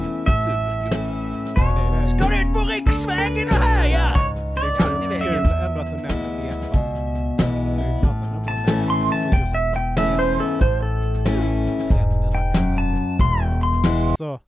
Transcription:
Already playing: steel-string acoustic guitar E2 E3 A3 C#4 E4, pedal steel guitar E5
0.03 snare
0.26 upright bass A1, steel-string acoustic guitar A2, pedal steel guitar E5, kick, snare
0.68 snare
0.80 snare
0.91 steel-string acoustic guitar E3 A3 C#4 E4, snare, hi-hat pedal
1.32 snare
1.45 snare
1.56 upright bass E1, steel-string acoustic guitar B2, pedal steel guitar C#5, kick, snare
1.77 snare
1.98 snare
2.21 steel-string acoustic guitar C#3, snare, hi-hat pedal
2.62 snare
2.86 upright bass D2, steel-string acoustic guitar D3, pedal steel guitar A4, kick, snare
3.18 pedal steel guitar A#4
3.26 pedal steel guitar B4, snare
3.39 snare
3.50 upright bass B1, steel-string acoustic guitar D3 A3 D4 F#4, snare, hi-hat pedal
3.92 steel-string acoustic guitar D4 F#4, snare
4.03 snare
4.15 upright bass C#2, steel-string acoustic guitar G#2, pedal steel guitar C#5, kick, snare
4.36 snare
4.56 pedal steel guitar D5, snare
4.79 upright bass D2, steel-string acoustic guitar F#2, snare, hi-hat pedal
5.21 pedal steel guitar E5, snare
5.44 upright bass E2, steel-string acoustic guitar E2, kick, snare
5.85 snare
5.97 snare
6.08 upright bass D2, steel-string acoustic guitar E3 G#3 B3 E4, snare, hi-hat pedal
6.50 snare
6.62 snare
6.74 upright bass C#2, steel-string acoustic guitar B2, kick, snare
6.95 snare
7.15 snare
7.38 upright bass B1, steel-string acoustic guitar E3 G#3 B3 E4, snare, hi-hat pedal
7.78 steel-string acoustic guitar B3 E4, snare
8.03 upright bass A1, steel-string acoustic guitar A2, kick, snare
8.23 snare
8.43 snare
8.48 pedal steel guitar A5
8.56 snare
8.67 steel-string acoustic guitar E3 A3 C#4 E4, snare, hi-hat pedal
8.90 pedal steel guitar C6
9.08 pedal steel guitar A5, snare
9.20 snare
9.32 upright bass E1, steel-string acoustic guitar E2, pedal steel guitar G5, kick, snare
9.53 pedal steel guitar E5, snare
9.73 pedal steel guitar G5, snare
9.97 steel-string acoustic guitar E3 A3 C#4 E4, pedal steel guitar E5, snare, hi-hat pedal
10.19 pedal steel guitar C5
10.37 pedal steel guitar A4, snare
10.61 upright bass A1, steel-string acoustic guitar A2, pedal steel guitar C5, kick, snare
10.82 pedal steel guitar A4
11.02 snare
11.14 snare
11.26 steel-string acoustic guitar E3 A3 C#4 E4, snare, hi-hat pedal
11.66 snare
11.79 snare
11.90 upright bass E1, steel-string acoustic guitar G#2, kick, snare
12.10 snare
12.31 pedal steel guitar G5, snare
12.54 steel-string acoustic guitar F#2, snare, hi-hat pedal
12.78 pedal steel guitar A5
12.95 snare
13.19 upright bass E1, steel-string acoustic guitar E2, pedal steel guitar C6, kick, snare
13.42 pedal steel guitar G5
13.60 pedal steel guitar C6, snare
13.73 snare
13.84 steel-string acoustic guitar E3 G#3 B3 E4, snare, hi-hat pedal

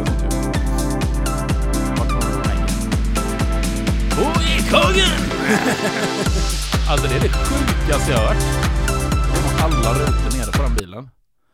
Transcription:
Already playing: clean electric guitar C3 G3 C4 D4 E4, riser
0.07 analog synth bass C2, supersaw synth D4 E4 G4 C5 G5, synth pluck G6, kick, snare, closed hi-hat, cabasa
0.19 closed hi-hat
0.30 clean electric guitar C3 G3 C4 D4 E4, open hi-hat, cabasa
0.43 closed hi-hat, cabasa
0.53 analog synth bass C2, clean electric guitar C3 G3 C4 D4 E4, supersaw synth D4 E4 G4 C5 A5, synth pluck A6, kick, snare, closed hi-hat, cabasa
0.67 closed hi-hat, cabasa
0.78 open hi-hat, cabasa
0.90 closed hi-hat, cabasa
1.02 kick, snare, closed hi-hat, cabasa
1.14 closed hi-hat, cabasa
1.26 analog synth bass C2, supersaw synth D4 E4 G4 C5 E5, synth pluck E6, open hi-hat, cabasa
1.38 closed hi-hat, cabasa
1.50 analog synth bass C2, supersaw synth D4 E4 G4 C5 E5, synth pluck E6, kick, snare, closed hi-hat, cabasa
1.62 closed hi-hat, cabasa
1.72 clean electric guitar C3 G3 C4 D4 E4, open hi-hat, cabasa
1.86 closed hi-hat, cabasa
1.97 kick, snare, closed hi-hat, cabasa
2.09 analog synth bass C2, supersaw synth D4 E4 G4 C5 D5, synth pluck D6, closed hi-hat, cabasa
2.21 analog synth bass C2, supersaw synth D4 E4 G4 C5 E5, synth pluck E6, open hi-hat, cabasa
2.33 closed hi-hat, cabasa
2.44 analog synth bass A1, clean electric guitar A2 G3 A3 C4 E4, supersaw synth C4 E4 G4 A4 E5, synth pluck E6, kick, snare, closed hi-hat, cabasa
2.57 closed hi-hat
2.69 snare, open hi-hat, cabasa
2.81 closed hi-hat, cabasa
2.93 kick, snare, closed hi-hat, cabasa
3.05 closed hi-hat
3.16 analog synth bass A1, supersaw synth C4 E4 G4 A4 E5, synth pluck E6, snare, open hi-hat, cabasa
3.28 closed hi-hat, cabasa
3.39 analog synth bass A1, clean electric guitar A2 G3 A3 C4 E4, supersaw synth C4 E4 G4 A4 E5, synth pluck E6, kick, snare, closed hi-hat, cabasa
3.52 closed hi-hat, cabasa
3.64 snare, open hi-hat, cabasa
3.76 closed hi-hat, cabasa
3.88 kick, snare, closed hi-hat, cabasa
4.00 closed hi-hat
4.12 analog synth bass A1, supersaw synth C4 E4 G4 A4 E5, synth pluck E6, snare, open hi-hat, cabasa
4.24 closed hi-hat, cabasa
4.34 analog synth bass A1, clean electric guitar A2 G3 A3 C4 E4, supersaw synth C4 E4 G4 A4 E5, synth pluck E6, kick, snare, closed hi-hat, cabasa
4.47 snare, closed hi-hat, cabasa
4.59 snare, open hi-hat, cabasa
4.71 snare, closed hi-hat, cabasa
4.82 analog synth bass A1, clean electric guitar A2 G3 A3 C4 E4, supersaw synth C4 E4 G4 A4 E5, synth pluck E6, kick, snare, closed hi-hat, cabasa
4.95 snare, closed hi-hat, cabasa
5.07 snare, open hi-hat, cabasa
5.19 snare, closed hi-hat, cabasa
5.31 supersaw synth C4 E4 G4 A4 E5
5.55 supersaw synth C4 E4 G4 A4 E5
5.78 supersaw synth C4 E4 G4 A4 E5
6.02 supersaw synth C4 E4 G4 A4 E5
6.26 analog synth bass C2, supersaw synth D4 E4 G4 C5 E5, synth pluck E6, kick, closed hi-hat, crash, ride, downlifter, cabasa
6.38 closed hi-hat
6.50 open hi-hat, ride, cabasa
6.62 closed hi-hat, cabasa
6.73 kick, clap, closed hi-hat, ride, cabasa
6.86 closed hi-hat
6.97 analog synth bass C2, supersaw synth D4 E4 G4 C5 E5, synth pluck E6, open hi-hat, ride, cabasa
7.09 closed hi-hat, cabasa
7.21 kick, closed hi-hat, ride, cabasa
7.33 analog synth bass C2, supersaw synth D4 E4 G4 C5 E5, synth pluck E6, closed hi-hat
7.45 open hi-hat, ride, cabasa
7.57 closed hi-hat, cabasa
7.69 analog synth bass C2, supersaw synth D4 E4 G4 C5 G5, synth pluck G6, kick, clap, closed hi-hat, ride, cabasa
7.81 closed hi-hat
7.93 open hi-hat, ride, cabasa
8.05 closed hi-hat, cabasa
8.16 analog synth bass C2, supersaw synth D4 E4 G4 C5 A5, synth pluck A6, kick, closed hi-hat, ride, cabasa
8.28 closed hi-hat
8.40 open hi-hat, ride, cabasa
8.52 closed hi-hat, cabasa
8.64 kick, clap, closed hi-hat, ride, cabasa
8.76 closed hi-hat
8.88 analog synth bass C2, supersaw synth D4 E4 G4 C5 E5, synth pluck E6, open hi-hat, ride, cabasa
9.00 closed hi-hat, cabasa
9.12 analog synth bass C2, supersaw synth D4 E4 G4 C5 E5, synth pluck E6, kick, closed hi-hat, ride, cabasa
9.24 closed hi-hat
9.35 clap, open hi-hat, ride, cabasa
9.47 closed hi-hat, cabasa
9.59 kick, clap, closed hi-hat, ride, cabasa
9.71 analog synth bass C2, supersaw synth D4 E4 G4 C5 D5, synth pluck D6, closed hi-hat
9.83 analog synth bass C2, supersaw synth D4 E4 G4 C5 E5, synth pluck E6, open hi-hat, ride, cabasa
9.95 closed hi-hat, cabasa
10.07 analog synth bass A1, supersaw synth C4 E4 G4 A4 E5, synth pluck E6, kick, closed hi-hat, ride, cabasa
10.19 closed hi-hat
10.31 open hi-hat, ride, cabasa
10.43 closed hi-hat, cabasa
10.54 kick, clap, closed hi-hat, ride, cabasa
10.66 closed hi-hat

